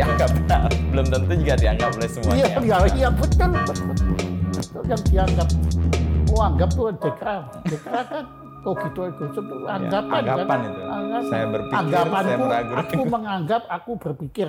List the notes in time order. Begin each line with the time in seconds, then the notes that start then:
Already playing: D#2
0.06 A#3 F#4 D#5, low conga
0.19 closed hi-hat
0.27 closed hi-hat, high conga
0.49 kick, closed hi-hat
0.62 high conga
0.71 D#2, snare, closed hi-hat
0.93 high conga
1.06 closed hi-hat
1.14 F#2, closed hi-hat
1.36 C#2, high conga, low conga
1.49 closed hi-hat
1.58 kick, closed hi-hat
1.71 high conga
1.80 A#3 F#4 D#5, snare, low conga
1.93 closed hi-hat
2.01 closed hi-hat, high conga
2.23 E2, closed hi-hat
2.36 high conga
2.45 snare, closed hi-hat
2.58 low conga
2.67 high conga
2.79 C#2, kick, closed hi-hat
2.88 closed hi-hat
3.10 high conga
3.23 D#2, closed hi-hat
3.32 D#2, kick, closed hi-hat
3.44 high conga
3.53 F#2 A#3 F#4 D#5, low conga
3.66 closed hi-hat
3.75 closed hi-hat, high conga
3.97 kick, closed hi-hat
4.10 high conga
4.19 snare, closed hi-hat
4.40 high conga
4.54 closed hi-hat
4.62 closed hi-hat
4.84 high conga, low conga
4.97 closed hi-hat
5.06 D#2, kick, closed hi-hat
5.19 high conga
5.27 snare, low conga
5.41 closed hi-hat
5.50 closed hi-hat, high conga
5.71 E2, closed hi-hat
5.84 high conga
5.93 D#2, snare, closed hi-hat
6.05 low conga
6.14 high conga
6.27 kick, closed hi-hat
6.36 closed hi-hat
6.49 E2
6.58 high conga
6.71 closed hi-hat
6.79 C#4 G#4 E5 D#6
7.01 G#3 E4 C#5
8.75 G#3 E4 C#5
10.49 G#3 E4 C#5
12.23 G#3 E4 C#5